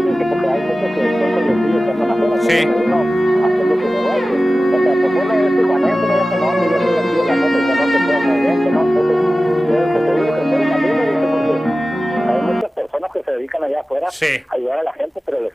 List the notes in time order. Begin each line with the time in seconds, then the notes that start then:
Already playing: F3 A#3 C4 C#4
0.08 D#2 F4
0.32 F#3
0.54 G#3 D#4
0.78 F#3
1.00 A#3
1.24 F#3
1.47 D2 F4
1.72 G#3
1.96 A#3 F4
2.18 G#3
2.41 A#3
2.64 G#3
2.87 D#2 F#4
3.10 F#3
3.34 G#3
3.59 F#3
3.81 A#3 C5
4.07 F#3
4.29 C#4 F#4
4.54 C4
4.79 C#4
5.05 F#3
5.31 C#4
5.56 F#3
5.82 A#1 C#5
6.08 F3
6.33 F#3
6.57 F3
6.80 A#3 C5
7.04 F3
7.28 C#4 A#4
7.52 C4
7.76 C#4
7.99 F3
8.23 C#4 G#4
8.46 F3
8.70 D#2 F#4
8.96 D#3
9.20 F3
9.44 D#3
9.67 A#3 F4
9.94 D#3
10.16 D#4
10.41 C#4
10.66 D#4
10.91 D#3
11.15 C#4 D#4
11.41 D#3
11.65 D#2 C4
11.91 F#3
12.16 G#3 A#3
12.41 F#3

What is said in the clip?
Le dije, porque hay muchos que son coyotillos que andan afuera también ahí, ¿no? Haciendo su negocio. O sea, pues uno es tijuanense, uno ya conoce, yo soy de aquí de la mesa y conozco todo el movimiento, ¿no? Entonces, yo dije, ¿seguro que fueron al le dije, porque hay muchas personas que se dedican allá afuera a ayudar a la gente, pero les